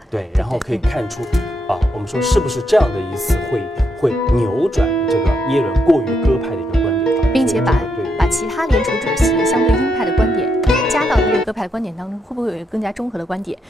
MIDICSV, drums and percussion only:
0, 0, Header, 1, 2, 480
1, 0, Start_track
1, 0, Tempo, 490998
1, 819, Time_signature, 4, 2, 24, 8
1, 11188, End_track
2, 0, Start_track
2, 0, Title_t, "Drums"
2, 342, Note_on_c, 9, 36, 56
2, 440, Note_off_c, 9, 36, 0
2, 821, Note_on_c, 9, 36, 51
2, 919, Note_off_c, 9, 36, 0
2, 1302, Note_on_c, 9, 36, 50
2, 1400, Note_off_c, 9, 36, 0
2, 1782, Note_on_c, 9, 36, 57
2, 1880, Note_off_c, 9, 36, 0
2, 2264, Note_on_c, 9, 36, 56
2, 2362, Note_off_c, 9, 36, 0
2, 2744, Note_on_c, 9, 36, 49
2, 2842, Note_off_c, 9, 36, 0
2, 3226, Note_on_c, 9, 36, 53
2, 3324, Note_off_c, 9, 36, 0
2, 3710, Note_on_c, 9, 36, 51
2, 3807, Note_off_c, 9, 36, 0
2, 4191, Note_on_c, 9, 36, 58
2, 4289, Note_off_c, 9, 36, 0
2, 4673, Note_on_c, 9, 36, 52
2, 4770, Note_off_c, 9, 36, 0
2, 5151, Note_on_c, 9, 36, 54
2, 5249, Note_off_c, 9, 36, 0
2, 5631, Note_on_c, 9, 36, 53
2, 5729, Note_off_c, 9, 36, 0
2, 6111, Note_on_c, 9, 36, 56
2, 6209, Note_off_c, 9, 36, 0
2, 6592, Note_on_c, 9, 36, 50
2, 6689, Note_off_c, 9, 36, 0
2, 7069, Note_on_c, 9, 36, 55
2, 7167, Note_off_c, 9, 36, 0
2, 7550, Note_on_c, 9, 36, 54
2, 7648, Note_off_c, 9, 36, 0
2, 8030, Note_on_c, 9, 36, 57
2, 8128, Note_off_c, 9, 36, 0
2, 8512, Note_on_c, 9, 36, 55
2, 8610, Note_off_c, 9, 36, 0
2, 8991, Note_on_c, 9, 36, 57
2, 9089, Note_off_c, 9, 36, 0
2, 9471, Note_on_c, 9, 36, 62
2, 9569, Note_off_c, 9, 36, 0
2, 9949, Note_on_c, 9, 36, 64
2, 10047, Note_off_c, 9, 36, 0
2, 10428, Note_on_c, 9, 36, 54
2, 10526, Note_off_c, 9, 36, 0
2, 10904, Note_on_c, 9, 36, 58
2, 11002, Note_off_c, 9, 36, 0
2, 11188, End_track
0, 0, End_of_file